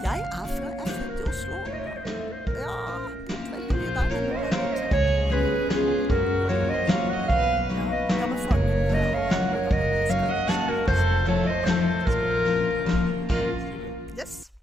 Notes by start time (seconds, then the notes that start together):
0.05 F#1 F5, kick, closed hi-hat
0.44 A#3 C#4 D#4 F#4, closed hi-hat
0.48 C#5
0.85 A#3 C#4 D#4 F#4 C5, snare, closed hi-hat
1.08 A#4
1.26 F1 C5, kick, closed hi-hat
1.65 A3 C4 D#4 F4 C#5, closed hi-hat
1.73 D#5
1.78 C#5
1.86 D#5
1.96 C5
2.05 A3 C4 D#4 F4 A4, snare, closed hi-hat
2.32 C5
2.47 A#1 A#4, kick, closed hi-hat
2.87 A#3 C4 C#4 F4, closed hi-hat
3.29 A#3 C4 C#4 F4, snare, closed hi-hat
3.53 F#4 A#4
3.70 A#1 C5, kick, closed hi-hat
3.74 F4
4.10 A#3 C4 C#4 F4 A#4 C#5, closed hi-hat
4.32 C5 D#5
4.36 C#5 F5
4.43 C5 D#5
4.51 A#3 C4 C#4 F4 A#4 C#5 F5, snare, closed hi-hat
4.73 C5 D#5
4.91 C#2 G#4 C#5, kick, closed hi-hat
5.30 G#3 B3 C#4 F4 G#4 B4, closed hi-hat
5.70 G#3 B3 C#4 F4 G#4, snare, closed hi-hat
6.10 F#2 F#4 A#4, kick, closed hi-hat
6.49 F#3 A#3 C#4 F4 F#4 A#4 C#5, closed hi-hat
6.69 C5 D#5
6.87 F#3 A#3 C#4 F4 F#4 C#5 F5, snare, closed hi-hat
7.09 D#5 F#5
7.28 B1 F5, kick, closed hi-hat
7.33 B4
7.69 F#3 A#3 B3 D#4 F#4, closed hi-hat
7.92 B4 D#5
8.09 F#3 A#3 B3 D#4 F#4 B4, snare, closed hi-hat
8.33 G#4 B4
8.50 F#1 A#4 C#5, kick, closed hi-hat
8.89 F#3 A#3 C#4 F4 F#4 A#4, closed hi-hat
8.94 D#5
9.13 C#5 F5
9.30 F#3 A#3 C#4 F4 F#4 C#5 F#5, snare, closed hi-hat
9.52 A#4 C#5
9.70 F#1 A#4 D#5, kick, closed hi-hat
10.09 F#3 A#3 C#4 D#4 F#4 C#5 F5, closed hi-hat
10.29 D#5 F#5
10.47 F#3 A#3 C#4 D#4 F#4 F#5 A5, snare, closed hi-hat
10.68 F#4 A#4
10.87 F1 A4 C5, kick, closed hi-hat
11.25 F3 A3 C4 D#4 F4 A4 C#5, closed hi-hat
11.46 C5 D#5
11.65 F3 A3 C4 D#4 F4 C5, snare, closed hi-hat
11.69 A4
12.06 A#1 F4 A#4, kick, closed hi-hat
12.45 F3 A#3 C4 C#4 F4, closed hi-hat
12.86 F3 A#3 C4 C#4 F4, snare, closed hi-hat
13.29 A#1 A#3 C4 C#4 F4 A#4, kick, crash